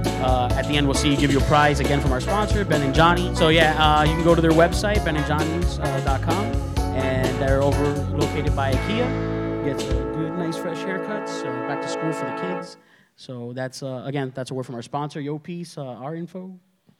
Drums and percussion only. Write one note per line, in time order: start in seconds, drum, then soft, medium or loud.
0.04 snare loud
0.04 closed hi-hat medium
0.04 tambourine medium
0.28 kick medium
0.28 closed hi-hat medium
0.50 kick medium
0.50 closed hi-hat medium
0.50 tambourine medium
0.62 snare soft
0.73 closed hi-hat medium
0.95 tambourine medium
1.18 snare medium
1.29 snare medium
1.39 kick loud
1.39 crash loud
1.39 tambourine medium
1.62 closed hi-hat medium
1.84 snare loud
1.84 closed hi-hat medium
1.84 tambourine medium
2.06 kick medium
2.06 closed hi-hat medium
2.19 snare soft
2.29 closed hi-hat loud
2.29 tambourine medium
2.41 snare soft
2.50 kick loud
2.50 snare soft
2.50 closed hi-hat medium
2.72 snare medium
2.72 closed hi-hat medium
2.72 tambourine medium
2.95 kick loud
2.95 closed hi-hat medium
3.17 closed hi-hat medium
3.17 tambourine medium
3.39 closed hi-hat medium
3.61 snare loud
3.61 closed hi-hat medium
3.61 tambourine medium
3.83 kick medium
3.83 closed hi-hat medium
3.95 snare soft
4.06 kick loud
4.06 closed hi-hat medium
4.06 tambourine medium
4.18 snare soft
4.28 snare soft
4.28 closed hi-hat medium
4.50 snare loud
4.50 closed hi-hat medium
4.50 tambourine medium
4.73 kick medium
4.73 closed hi-hat medium
4.95 kick loud
4.95 closed hi-hat medium
4.95 tambourine medium
5.17 closed hi-hat medium
5.38 snare loud
5.38 closed hi-hat medium
5.38 tambourine medium
5.61 kick medium
5.61 closed hi-hat medium
5.85 closed hi-hat medium
5.85 tambourine medium
5.96 snare soft
6.07 kick loud
6.07 snare soft
6.07 closed hi-hat medium
6.30 snare loud
6.30 closed hi-hat medium
6.30 tambourine medium
6.53 kick medium
6.53 open hi-hat medium
6.77 kick loud
6.77 closed hi-hat medium
6.77 tambourine medium
7.00 closed hi-hat medium
7.23 snare medium
7.23 closed hi-hat medium
7.23 tambourine medium
7.47 kick medium
7.47 closed hi-hat medium
7.60 snare soft
7.72 kick medium
7.72 closed hi-hat medium
7.72 tambourine medium
7.83 snare soft
7.95 closed hi-hat medium
8.21 snare medium
8.21 closed hi-hat medium
8.21 tambourine medium
8.47 kick medium
8.47 open hi-hat soft
8.72 kick loud
8.72 crash medium
8.72 tambourine medium
9.78 snare medium
9.91 kick medium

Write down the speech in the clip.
Uh, at the end, we'll see you give you a prize again from our sponsor, Ben and Johnny. So yeah, uh, you can go to their website, benandjohnnies.com, and Johnny's.com, and they're over located by IKEA. Gets a good, nice, fresh haircuts. Uh, back to school for the kids. So that's uh, again, that's a word from our sponsor, Yo Peace, uh, our info.